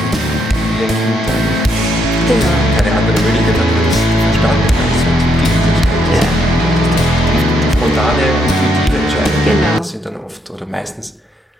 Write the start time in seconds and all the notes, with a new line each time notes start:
Already playing: A2 E3 A3 C4 E4
0.12 D2 A3 C4, snare, open hi-hat
0.51 A1 A3 E4, kick, open hi-hat
0.89 A2 A3 E4, open hi-hat
1.27 A1 C4, open hi-hat
1.65 A1 A2 E3 A3 C#4 E4 A4 C#5 G#5 B5, kick, crash
2.03 A1 A3 C#4 E4
2.41 C#2 A2 E3 A3 C#4 E4, tambourine, crash
2.78 A1 E3 A3 C#4 E4, kick
3.16 A1 A2 E3 A3 C#4 E4, snare, crash
3.55 E2 A2 E3 A3 C#4 E4
3.92 A1 A2 E3 A3 C#4 E4, tambourine, crash
4.32 F#1 A3 C#4 E4
4.69 E1 E2 B2 E3 G#3 B3 D4 E4 G#4 D5 E5 B5, kick, crash
5.07 E1 E3 G#3 D4 E4
5.45 G#1 E2 B2 E3 G#3 D4 E4, tambourine, crash
5.83 E1 B2 E3 G#3 D4 E4, kick
6.20 E1 E2 B2 E3 G#3 D4 E4, snare, crash
6.59 B1 E3 G#3 B3 D4 E4 G#4
6.97 E1 E2 B2 E3 G#3 B3 D4 E4 G#4, tambourine, crash
7.35 D2 E3 G#3 D4 E4
7.73 D2 D3 F#3 A3 D4 F#4 A4 D5 F#5 C#6, kick, crash
8.11 D2 A3 D4 F#4
8.48 F#2 D3 A3 D4 F#4, tambourine, crash
8.87 D2 A3 D4 F#4, kick
9.25 D2 D3 A3 D4 F#4, snare, crash
9.63 A2 D3 F#3 A3 D4 F#4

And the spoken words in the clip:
mhm. wie ein Kind eigentlich das genau. keine andere Möglichkeit hat, weil das, der Verstand noch gar nicht so entwickelt ist, als könnte es, ja. könnte es das. Das trifft spontane, intuitive Entscheidungen. Genau. Das sind dann oft oder meistens,